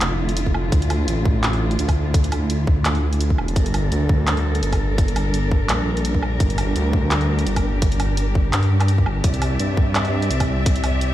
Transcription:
0.00 0.71 F1 medium
0.00 3.52 D3 medium
0.00 3.52 A3 medium
0.00 3.52 E4 medium
0.00 3.52 F4 medium
0.00 clap loud
0.00 closed hi-hat medium
0.29 closed hi-hat soft
0.37 closed hi-hat medium
0.46 kick medium
0.54 low woodblock medium
0.72 1.06 D2 loud
0.72 kick loud
0.72 closed hi-hat medium
0.82 closed hi-hat soft
0.90 open hi-hat medium
0.90 low woodblock medium
1.08 1.78 A1 loud
1.08 closed hi-hat medium
1.25 kick loud
1.44 clap loud
1.44 open hi-hat medium
1.53 open hi-hat soft
1.71 closed hi-hat soft
1.79 2.84 D2 medium
1.79 closed hi-hat medium
1.88 kick medium
1.88 open hi-hat medium
1.88 low woodblock medium
2.14 kick loud
2.14 closed hi-hat medium
2.24 closed hi-hat soft
2.32 open hi-hat medium
2.32 low woodblock medium
2.50 closed hi-hat medium
2.67 kick loud
2.85 3.37 D2 loud
2.85 clap loud
2.85 closed hi-hat medium
2.95 open hi-hat soft
3.13 closed hi-hat soft
3.21 closed hi-hat medium
3.30 kick medium
3.38 3.55 E1 loud
3.38 low woodblock medium
3.48 closed hi-hat soft
3.56 3.90 G1 medium
3.56 9.20 G3 medium
3.56 9.20 D4 medium
3.56 6.38 A4 medium
3.56 9.21 A#4 medium
3.56 kick loud
3.56 closed hi-hat medium
3.66 closed hi-hat soft
3.74 open hi-hat medium
3.74 low woodblock medium
3.92 4.62 D2 loud
3.92 closed hi-hat medium
4.09 kick loud
4.27 clap loud
4.27 open hi-hat medium
4.37 open hi-hat soft
4.55 closed hi-hat soft
4.63 5.68 G1 medium
4.63 closed hi-hat medium
4.72 kick medium
4.72 open hi-hat medium
4.72 low woodblock soft
4.98 kick loud
4.98 closed hi-hat medium
5.08 closed hi-hat soft
5.16 open hi-hat medium
5.16 low woodblock medium
5.34 closed hi-hat medium
5.51 kick loud
5.69 6.39 A#1 loud
5.69 clap loud
5.69 closed hi-hat medium
5.97 closed hi-hat soft
6.05 closed hi-hat medium
6.14 kick medium
6.23 low woodblock medium
6.40 6.74 G1 medium
6.40 11.14 G4 medium
6.40 kick loud
6.40 closed hi-hat medium
6.50 closed hi-hat soft
6.58 open hi-hat medium
6.58 low woodblock medium
6.76 7.46 D2 loud
6.76 closed hi-hat medium
6.93 kick loud
7.11 clap loud
7.11 open hi-hat medium
7.21 open hi-hat soft
7.39 closed hi-hat soft
7.47 8.52 G1 medium
7.47 closed hi-hat medium
7.56 kick medium
7.56 open hi-hat medium
7.56 low woodblock medium
7.82 kick loud
7.82 closed hi-hat medium
7.92 closed hi-hat soft
8.00 open hi-hat medium
8.00 low woodblock medium
8.17 closed hi-hat medium
8.35 kick loud
8.53 9.05 G2 loud
8.53 clap loud
8.53 closed hi-hat medium
8.63 open hi-hat soft
8.80 clap soft
8.80 closed hi-hat soft
8.80 low woodblock medium
8.88 closed hi-hat medium
8.98 kick medium
9.06 9.23 G1 loud
9.06 low woodblock medium
9.24 9.58 C2 loud
9.24 11.14 C4 medium
9.24 11.14 D5 medium
9.24 11.14 E5 medium
9.24 kick loud
9.24 closed hi-hat medium
9.34 closed hi-hat soft
9.42 open hi-hat medium
9.42 low woodblock medium
9.59 10.29 G2 loud
9.59 closed hi-hat medium
9.77 kick loud
9.95 clap loud
9.95 open hi-hat medium
10.05 open hi-hat soft
10.22 closed hi-hat soft
10.31 11.14 C2 loud
10.31 closed hi-hat medium
10.40 kick medium
10.40 open hi-hat medium
10.40 low woodblock medium
10.66 kick loud
10.66 closed hi-hat medium
10.76 closed hi-hat soft
10.84 open hi-hat medium
10.84 low woodblock medium
11.01 closed hi-hat medium

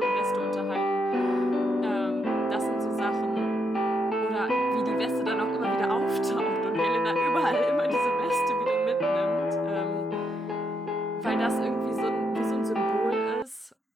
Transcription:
0.00 2.23 G2 medium
0.00 0.77 A4 medium
0.00 0.75 B4 loud
0.40 1.51 D4 soft
0.75 1.87 G4 medium
1.13 2.20 B3 medium
1.13 2.25 F#4 medium
1.53 1.88 D4 soft
1.90 2.22 D4 soft
2.24 4.43 A2 medium
2.24 3.36 A3 soft
2.24 4.44 C4 soft
2.24 2.62 E4 soft
2.24 2.98 G4 soft
2.62 3.37 E4 soft
2.99 3.73 G4 soft
3.37 4.44 A3 medium
3.37 4.87 E4 soft
3.75 4.11 G4 medium
4.12 4.49 A4 medium
4.49 6.75 C3 medium
4.49 5.25 B4 medium
4.87 6.01 E4 soft
5.26 5.63 A4 medium
5.64 6.72 G3 medium
5.64 6.39 G4 medium
6.01 7.56 E4 soft
6.40 6.77 A4 medium
6.75 9.00 E3 medium
6.75 7.14 B4 medium
7.16 7.53 B4 medium
7.53 7.90 D5 medium
7.89 8.97 G#3 medium
7.94 8.29 B4 medium
8.30 8.66 B4 medium
8.66 9.02 C5 medium
9.00 12.50 E3 medium
9.00 11.25 D5 medium
9.38 9.75 G#4 soft
9.76 10.11 G#4 soft
10.12 11.20 G#3 medium
10.12 10.48 G#4 soft
10.50 10.86 G#4 soft
10.88 11.20 G#4 soft
11.25 13.42 A2 medium
11.25 12.34 A3 soft
11.25 13.42 C4 soft
11.25 12.35 E4 soft
11.25 11.98 G4 soft
11.98 12.75 G4 soft
12.35 13.42 A3 medium
12.35 13.42 E4 soft
12.76 13.12 G4 medium
13.12 13.42 A4 medium

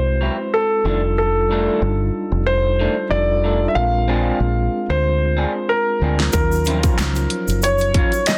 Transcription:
0.00 0.29 C2 medium
0.00 0.87 G#3 medium
0.00 0.87 C4 medium
0.00 0.87 E4 medium
0.00 0.87 F#4 medium
0.00 0.86 B4 medium
0.00 0.55 C5 medium
0.00 0.86 C5 medium
0.21 0.36 F#3 medium
0.21 0.36 C4 medium
0.21 0.37 E4 medium
0.54 1.17 A4 medium
0.84 1.67 F1 medium
0.84 1.00 D#3 medium
0.84 1.39 G3 medium
0.84 1.01 A3 medium
0.84 1.40 D4 medium
0.84 1.01 D4 medium
0.84 1.40 D#4 medium
0.84 1.41 F4 medium
0.84 1.41 A4 medium
1.18 2.43 A4 medium
1.49 1.80 D#3 medium
1.49 2.58 G3 medium
1.49 1.80 A3 medium
1.49 2.58 D4 medium
1.49 1.81 D4 medium
1.49 2.59 D#4 medium
1.49 2.59 F4 medium
1.49 2.60 A4 medium
1.82 2.09 G1 medium
2.32 2.87 F1 medium
2.46 3.07 C5 medium
2.79 2.94 D#3 medium
2.79 2.95 A3 medium
2.79 2.95 D4 medium
3.09 3.66 F1 medium
3.09 3.37 G3 medium
3.09 3.38 D4 medium
3.09 3.38 D#4 medium
3.09 3.39 F4 medium
3.09 3.39 A4 medium
3.09 3.65 D5 medium
3.42 3.59 D#3 medium
3.42 3.70 G3 medium
3.42 3.59 A3 medium
3.42 3.70 D4 medium
3.42 3.59 D4 medium
3.42 3.71 D#4 medium
3.42 3.71 F4 medium
3.42 3.72 A4 medium
3.68 3.75 E5 medium
3.74 4.30 A#1 medium
3.74 4.02 G#3 medium
3.74 4.03 C4 medium
3.74 4.03 D4 medium
3.74 4.03 F4 medium
3.74 4.04 A#4 medium
3.74 4.85 F5 medium
4.07 5.16 G#3 medium
4.07 4.38 C4 medium
4.07 5.17 C4 medium
4.07 4.38 D4 medium
4.07 5.17 D4 medium
4.07 5.18 F4 medium
4.07 4.38 G#4 medium
4.07 5.18 G#4 medium
4.40 4.67 A#1 medium
4.89 5.44 D2 medium
4.89 5.71 C5 medium
5.37 5.52 C4 medium
5.37 5.52 D4 medium
5.37 5.53 G#4 medium
5.69 6.29 A#4 medium
6.00 6.29 D2 medium
6.00 6.28 G#3 medium
6.00 6.29 C4 medium
6.00 6.17 C4 medium
6.00 6.29 D4 medium
6.00 6.17 D4 medium
6.00 6.30 F4 medium
6.00 6.18 G#4 medium
6.00 6.30 C5 medium
6.20 snare medium
6.33 6.89 D#2 medium
6.33 6.60 F#3 medium
6.33 6.61 C#4 medium
6.33 6.61 D#4 medium
6.33 6.62 F4 medium
6.33 7.58 A#4 medium
6.33 6.62 A#4 medium
6.33 kick loud
6.33 closed hi-hat medium
6.33 shaker medium
6.52 shaker soft
6.65 6.73 F3 medium
6.65 6.78 F3 medium
6.65 6.79 C4 medium
6.65 7.75 C#4 medium
6.65 7.75 D#4 medium
6.65 6.79 E4 medium
6.65 7.76 F4 medium
6.65 closed hi-hat medium
6.65 shaker soft
6.69 7.78 F#3 medium
6.69 7.76 C5 medium
6.78 6.96 F#3 medium
6.78 6.96 C#4 medium
6.78 6.96 F4 medium
6.83 kick loud
6.83 closed hi-hat soft
6.83 shaker soft
6.98 7.26 C#2 loud
6.98 finger snap medium
6.98 snare loud
6.98 clap medium
6.98 closed hi-hat medium
6.98 shaker medium
7.15 closed hi-hat soft
7.15 shaker soft
7.30 closed hi-hat medium
7.48 8.03 F#1 medium
7.48 closed hi-hat soft
7.48 shaker soft
7.62 8.29 C#5 medium
7.62 closed hi-hat medium
7.62 shaker medium
7.78 closed hi-hat soft
7.78 shaker soft
7.94 8.10 F#3 medium
7.94 8.11 C#4 medium
7.94 8.11 F4 medium
7.94 kick medium
7.94 closed hi-hat medium
8.12 closed hi-hat soft
8.12 shaker soft
8.26 8.38 D#5 medium
8.26 finger snap medium
8.26 snare loud
8.26 clap medium
8.26 closed hi-hat medium
8.26 shaker medium

